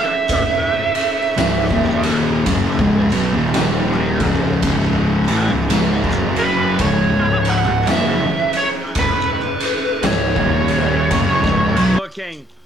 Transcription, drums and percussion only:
0.29 kick, ride
0.95 ride
1.38 snare, ride
1.71 kick
2.03 ride
2.46 kick, ride
2.79 kick
3.12 ride
3.54 snare, ride
4.20 kick, ride
4.62 kick, ride
5.28 ride
5.70 snare, ride
6.04 kick
6.36 ride
6.79 kick, ride
7.45 ride
7.87 snare, ride
8.53 ride
8.95 kick, ride
9.60 ride
10.03 snare, ride
10.36 kick
10.68 ride
11.11 kick, ride
11.44 kick
11.77 ride

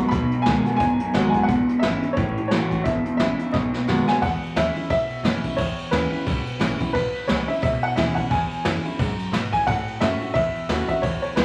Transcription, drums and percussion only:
0.12 kick, closed hi-hat
0.31 closed hi-hat
0.46 snare, closed hi-hat
0.66 closed hi-hat
0.80 kick, closed hi-hat
1.00 closed hi-hat
1.14 snare, closed hi-hat
1.34 kick, closed hi-hat
1.49 kick, closed hi-hat
1.69 closed hi-hat
1.83 snare, closed hi-hat
2.03 closed hi-hat
2.17 kick, closed hi-hat
2.37 closed hi-hat
2.51 snare, closed hi-hat
2.71 kick, closed hi-hat
2.86 kick, closed hi-hat
3.05 closed hi-hat
3.19 snare, closed hi-hat
3.39 closed hi-hat
3.54 kick, snare
3.74 snare
3.88 snare
4.08 snare
4.22 kick, ride
4.42 ride
4.56 snare, ride
4.76 ride
4.90 kick, ride
5.10 ride
5.25 snare, ride
5.44 kick, ride
5.58 kick, ride
5.78 ride
5.93 snare, ride
6.13 ride
6.27 kick, ride
6.47 ride
6.61 snare, ride
6.81 kick, ride
6.95 kick, ride
7.15 ride
7.29 snare, ride
7.49 ride
7.63 kick, ride
7.83 ride
7.97 snare, ride
8.17 kick, ride
8.31 kick, ride
8.51 ride
8.65 snare, ride
8.85 ride
8.99 kick, ride
9.19 ride
9.33 snare, ride
9.53 kick, ride
9.67 kick, ride
9.87 ride
10.01 snare, ride
10.21 ride
10.35 kick, ride
10.55 ride
10.69 snare, ride
10.89 kick, ride
11.03 kick, ride
11.23 ride
11.37 snare, ride

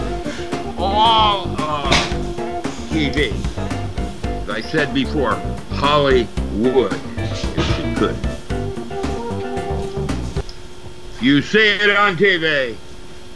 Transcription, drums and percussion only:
0.00 muted conga
0.25 closed hi-hat, muted conga
0.52 snare, clap, closed hi-hat, high conga
0.80 closed hi-hat
1.05 closed hi-hat, low conga
1.31 closed hi-hat, muted conga
1.58 snare, clap, closed hi-hat, high conga
1.85 kick, open hi-hat, high conga
2.12 kick, closed hi-hat, muted conga
2.38 closed hi-hat, muted conga
2.64 snare, clap, closed hi-hat, high conga
2.92 closed hi-hat
3.17 kick, closed hi-hat, low conga
3.44 kick, closed hi-hat, muted conga
3.70 snare, clap, closed hi-hat, high conga
3.97 kick, open hi-hat, high conga
4.24 kick, closed hi-hat, muted conga
4.50 closed hi-hat, muted conga
4.77 snare, clap, closed hi-hat, high conga
5.05 closed hi-hat
5.31 closed hi-hat, low conga
5.57 closed hi-hat, muted conga
5.84 snare, clap, closed hi-hat, high conga
6.10 kick, open hi-hat, high conga
6.37 kick, closed hi-hat, muted conga
6.64 closed hi-hat, muted conga
6.91 snare, clap, closed hi-hat, high conga
7.18 closed hi-hat
7.43 kick, closed hi-hat, muted conga, low conga
7.70 kick, closed hi-hat, muted conga
7.96 snare, clap, closed hi-hat, high conga
8.23 kick, open hi-hat, high conga
8.50 kick, closed hi-hat, muted conga
8.76 closed hi-hat, muted conga
9.03 snare, clap, closed hi-hat, high conga
9.31 closed hi-hat
9.57 closed hi-hat, muted conga, low conga
9.82 closed hi-hat, muted conga
10.09 snare, clap, closed hi-hat, high conga
10.36 kick, open hi-hat, high conga

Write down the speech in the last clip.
all uh, TV, as I said before, Hollywood, if she could. You see it on TV,